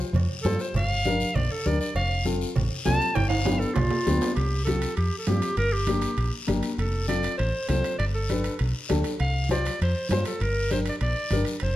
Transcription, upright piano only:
0, 0, Header, 1, 2, 480
1, 0, Start_track
1, 0, Tempo, 301811
1, 1194, Time_signature, 4, 2, 24, 8
1, 18694, End_track
2, 0, Start_track
2, 0, Title_t, "Upright piano"
2, 0, Program_c, 0, 0
2, 712, Note_on_c, 0, 65, 67
2, 718, Note_on_c, 0, 67, 64
2, 729, Note_on_c, 0, 72, 77
2, 1049, Note_off_c, 0, 65, 0
2, 1052, Note_off_c, 0, 67, 0
2, 1058, Note_off_c, 0, 72, 0
2, 1677, Note_on_c, 0, 62, 74
2, 1687, Note_on_c, 0, 67, 67
2, 1697, Note_on_c, 0, 70, 84
2, 2011, Note_off_c, 0, 62, 0
2, 2016, Note_off_c, 0, 67, 0
2, 2022, Note_off_c, 0, 70, 0
2, 2643, Note_on_c, 0, 62, 70
2, 2648, Note_on_c, 0, 67, 66
2, 2654, Note_on_c, 0, 70, 84
2, 2973, Note_off_c, 0, 62, 0
2, 2976, Note_off_c, 0, 67, 0
2, 2979, Note_off_c, 0, 70, 0
2, 3580, Note_on_c, 0, 60, 69
2, 3587, Note_on_c, 0, 69, 81
2, 3590, Note_on_c, 0, 65, 70
2, 3921, Note_off_c, 0, 60, 0
2, 3925, Note_off_c, 0, 69, 0
2, 3926, Note_off_c, 0, 65, 0
2, 4536, Note_on_c, 0, 69, 78
2, 4537, Note_on_c, 0, 60, 73
2, 4542, Note_on_c, 0, 65, 71
2, 4879, Note_off_c, 0, 60, 0
2, 4879, Note_off_c, 0, 69, 0
2, 4882, Note_off_c, 0, 65, 0
2, 5485, Note_on_c, 0, 59, 73
2, 5496, Note_on_c, 0, 62, 72
2, 5505, Note_on_c, 0, 67, 82
2, 5832, Note_off_c, 0, 59, 0
2, 5838, Note_off_c, 0, 62, 0
2, 5842, Note_off_c, 0, 67, 0
2, 6464, Note_on_c, 0, 59, 73
2, 6468, Note_on_c, 0, 62, 60
2, 6469, Note_on_c, 0, 67, 83
2, 6802, Note_off_c, 0, 59, 0
2, 6804, Note_off_c, 0, 62, 0
2, 6804, Note_off_c, 0, 67, 0
2, 7422, Note_on_c, 0, 60, 61
2, 7431, Note_on_c, 0, 65, 56
2, 7438, Note_on_c, 0, 67, 74
2, 7761, Note_off_c, 0, 60, 0
2, 7765, Note_off_c, 0, 65, 0
2, 7769, Note_off_c, 0, 67, 0
2, 8392, Note_on_c, 0, 65, 57
2, 8397, Note_on_c, 0, 60, 62
2, 8404, Note_on_c, 0, 67, 69
2, 8726, Note_off_c, 0, 65, 0
2, 8728, Note_off_c, 0, 60, 0
2, 8732, Note_off_c, 0, 67, 0
2, 9348, Note_on_c, 0, 58, 63
2, 9353, Note_on_c, 0, 62, 64
2, 9360, Note_on_c, 0, 67, 78
2, 9684, Note_off_c, 0, 58, 0
2, 9687, Note_off_c, 0, 62, 0
2, 9690, Note_off_c, 0, 67, 0
2, 10294, Note_on_c, 0, 58, 73
2, 10312, Note_on_c, 0, 62, 74
2, 10320, Note_on_c, 0, 67, 85
2, 10637, Note_off_c, 0, 58, 0
2, 10646, Note_off_c, 0, 62, 0
2, 10651, Note_off_c, 0, 67, 0
2, 11257, Note_on_c, 0, 60, 68
2, 11266, Note_on_c, 0, 65, 65
2, 11270, Note_on_c, 0, 69, 73
2, 11600, Note_off_c, 0, 60, 0
2, 11604, Note_off_c, 0, 65, 0
2, 11606, Note_off_c, 0, 69, 0
2, 12218, Note_on_c, 0, 60, 68
2, 12228, Note_on_c, 0, 65, 57
2, 12232, Note_on_c, 0, 69, 71
2, 12560, Note_off_c, 0, 60, 0
2, 12565, Note_off_c, 0, 65, 0
2, 12567, Note_off_c, 0, 69, 0
2, 13196, Note_on_c, 0, 62, 68
2, 13210, Note_on_c, 0, 67, 65
2, 13213, Note_on_c, 0, 71, 73
2, 13530, Note_off_c, 0, 62, 0
2, 13537, Note_off_c, 0, 67, 0
2, 13538, Note_off_c, 0, 71, 0
2, 14142, Note_on_c, 0, 62, 76
2, 14154, Note_on_c, 0, 67, 71
2, 14163, Note_on_c, 0, 69, 91
2, 14483, Note_off_c, 0, 62, 0
2, 14489, Note_off_c, 0, 67, 0
2, 14493, Note_off_c, 0, 69, 0
2, 15113, Note_on_c, 0, 65, 66
2, 15120, Note_on_c, 0, 67, 60
2, 15123, Note_on_c, 0, 72, 73
2, 15449, Note_off_c, 0, 65, 0
2, 15452, Note_off_c, 0, 67, 0
2, 15454, Note_off_c, 0, 72, 0
2, 16084, Note_on_c, 0, 65, 65
2, 16091, Note_on_c, 0, 67, 58
2, 16098, Note_on_c, 0, 72, 69
2, 16414, Note_off_c, 0, 65, 0
2, 16418, Note_off_c, 0, 67, 0
2, 16421, Note_off_c, 0, 72, 0
2, 17026, Note_on_c, 0, 62, 69
2, 17030, Note_on_c, 0, 67, 63
2, 17044, Note_on_c, 0, 70, 72
2, 17365, Note_off_c, 0, 62, 0
2, 17367, Note_off_c, 0, 67, 0
2, 17374, Note_off_c, 0, 70, 0
2, 18005, Note_on_c, 0, 67, 65
2, 18006, Note_on_c, 0, 62, 70
2, 18015, Note_on_c, 0, 70, 75
2, 18335, Note_off_c, 0, 62, 0
2, 18335, Note_off_c, 0, 67, 0
2, 18340, Note_off_c, 0, 70, 0
2, 18694, End_track
0, 0, End_of_file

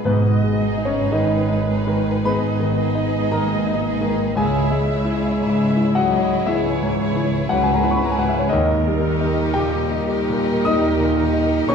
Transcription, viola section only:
0, 0, Header, 1, 2, 480
1, 0, Start_track
1, 0, Key_signature, 5, "minor"
1, 0, Tempo, 1090909
1, 22, Time_signature, 4, 2, 24, 8
1, 1463, Tempo, 1052632
1, 2903, Tempo, 1023891
1, 4343, Tempo, 1098901
1, 4823, Tempo, 1029160
1, 5334, End_track
2, 0, Start_track
2, 0, Title_t, "Viola section"
2, 0, Program_c, 0, 48
2, 23, Note_on_c, 0, 75, 55
2, 478, Note_off_c, 0, 75, 0
2, 497, Note_on_c, 0, 71, 52
2, 982, Note_off_c, 0, 71, 0
2, 993, Note_on_c, 0, 75, 57
2, 1940, Note_on_c, 0, 76, 59
2, 1941, Note_off_c, 0, 75, 0
2, 2411, Note_off_c, 0, 76, 0
2, 2421, Note_on_c, 0, 76, 59
2, 2658, Note_off_c, 0, 76, 0
2, 2662, Note_on_c, 0, 75, 51
2, 2901, Note_off_c, 0, 75, 0
2, 2904, Note_on_c, 0, 73, 58
2, 3380, Note_off_c, 0, 73, 0
2, 3383, Note_on_c, 0, 71, 53
2, 3848, Note_off_c, 0, 71, 0
2, 3857, Note_on_c, 0, 70, 55
2, 4342, Note_off_c, 0, 70, 0
2, 4347, Note_on_c, 0, 67, 57
2, 4583, Note_off_c, 0, 67, 0
2, 4584, Note_on_c, 0, 70, 59
2, 5305, Note_off_c, 0, 70, 0
2, 5305, Note_on_c, 0, 68, 55
2, 5334, Note_off_c, 0, 68, 0
2, 5334, End_track
0, 0, End_of_file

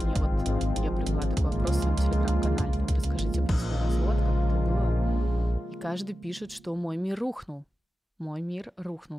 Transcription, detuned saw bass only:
0, 0, Header, 1, 2, 480
1, 0, Start_track
1, 0, Key_signature, -5, "minor"
1, 0, Tempo, 606061
1, 1083, Time_signature, 4, 2, 24, 8
1, 7080, End_track
2, 0, Start_track
2, 0, Title_t, "Detuned saw bass"
2, 0, Program_c, 0, 39
2, 5, Note_on_c, 0, 32, 81
2, 95, Note_off_c, 0, 32, 0
2, 124, Note_on_c, 0, 32, 104
2, 214, Note_off_c, 0, 32, 0
2, 245, Note_on_c, 0, 32, 75
2, 335, Note_off_c, 0, 32, 0
2, 365, Note_on_c, 0, 32, 89
2, 455, Note_off_c, 0, 32, 0
2, 484, Note_on_c, 0, 32, 76
2, 574, Note_off_c, 0, 32, 0
2, 605, Note_on_c, 0, 32, 97
2, 695, Note_off_c, 0, 32, 0
2, 726, Note_on_c, 0, 32, 75
2, 815, Note_off_c, 0, 32, 0
2, 845, Note_on_c, 0, 32, 96
2, 935, Note_off_c, 0, 32, 0
2, 965, Note_on_c, 0, 32, 77
2, 1055, Note_off_c, 0, 32, 0
2, 1085, Note_on_c, 0, 37, 103
2, 1174, Note_off_c, 0, 37, 0
2, 1205, Note_on_c, 0, 32, 79
2, 1295, Note_off_c, 0, 32, 0
2, 1325, Note_on_c, 0, 37, 91
2, 1414, Note_off_c, 0, 37, 0
2, 1446, Note_on_c, 0, 37, 79
2, 1535, Note_off_c, 0, 37, 0
2, 1565, Note_on_c, 0, 37, 106
2, 1655, Note_off_c, 0, 37, 0
2, 1685, Note_on_c, 0, 37, 75
2, 1775, Note_off_c, 0, 37, 0
2, 1806, Note_on_c, 0, 37, 90
2, 1895, Note_off_c, 0, 37, 0
2, 1927, Note_on_c, 0, 37, 85
2, 2015, Note_off_c, 0, 37, 0
2, 2045, Note_on_c, 0, 37, 102
2, 2134, Note_off_c, 0, 37, 0
2, 2166, Note_on_c, 0, 37, 74
2, 2255, Note_off_c, 0, 37, 0
2, 2284, Note_on_c, 0, 37, 92
2, 2374, Note_off_c, 0, 37, 0
2, 2407, Note_on_c, 0, 37, 79
2, 2496, Note_off_c, 0, 37, 0
2, 2527, Note_on_c, 0, 32, 94
2, 2616, Note_off_c, 0, 32, 0
2, 2646, Note_on_c, 0, 37, 81
2, 2735, Note_off_c, 0, 37, 0
2, 2764, Note_on_c, 0, 34, 97
2, 4412, Note_off_c, 0, 34, 0
2, 7080, End_track
0, 0, End_of_file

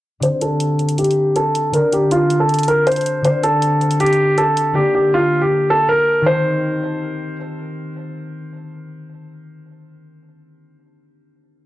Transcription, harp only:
0, 0, Header, 1, 2, 480
1, 0, Start_track
1, 0, Tempo, 377358
1, 287, Time_signature, 4, 2, 24, 8
1, 14830, End_track
2, 0, Start_track
2, 0, Title_t, "Harp"
2, 0, Program_c, 0, 46
2, 257, Note_on_c, 0, 50, 61
2, 289, Note_on_c, 0, 60, 56
2, 321, Note_on_c, 0, 67, 69
2, 2166, Note_off_c, 0, 50, 0
2, 2181, Note_on_c, 0, 50, 60
2, 2208, Note_off_c, 0, 60, 0
2, 2213, Note_on_c, 0, 60, 55
2, 2246, Note_on_c, 0, 70, 76
2, 3315, Note_off_c, 0, 67, 0
2, 4077, Note_off_c, 0, 50, 0
2, 4092, Note_on_c, 0, 50, 64
2, 4119, Note_off_c, 0, 60, 0
2, 4124, Note_on_c, 0, 60, 60
2, 4157, Note_on_c, 0, 67, 71
2, 4945, Note_off_c, 0, 70, 0
2, 5993, Note_off_c, 0, 50, 0
2, 6009, Note_on_c, 0, 50, 64
2, 6041, Note_on_c, 0, 58, 57
2, 6068, Note_off_c, 0, 67, 0
2, 6073, Note_on_c, 0, 67, 73
2, 7904, Note_on_c, 0, 51, 80
2, 7940, Note_off_c, 0, 60, 0
2, 7969, Note_on_c, 0, 60, 71
2, 8029, Note_off_c, 0, 67, 0
2, 8032, Note_off_c, 0, 50, 0
2, 8034, Note_on_c, 0, 67, 89
2, 10131, Note_off_c, 0, 58, 0
2, 13633, Note_off_c, 0, 51, 0
2, 13666, Note_off_c, 0, 60, 0
2, 13698, Note_off_c, 0, 67, 0
2, 14830, End_track
0, 0, End_of_file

